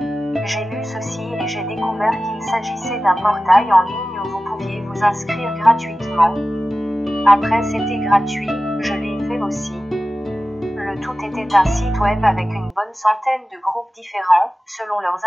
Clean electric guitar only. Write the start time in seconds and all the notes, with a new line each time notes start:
Already playing: F#5
0.35 E5
1.33 E5
1.40 F#5
1.77 G5
2.12 A5
2.48 G5
2.82 F#5
3.17 G5
3.52 B5
3.87 B5
5.29 E5
6.00 D5
7.07 D5
7.43 E5
7.73 E5
7.79 F#5
8.48 E5
8.83 D5
11.66 F#5
12.43 E5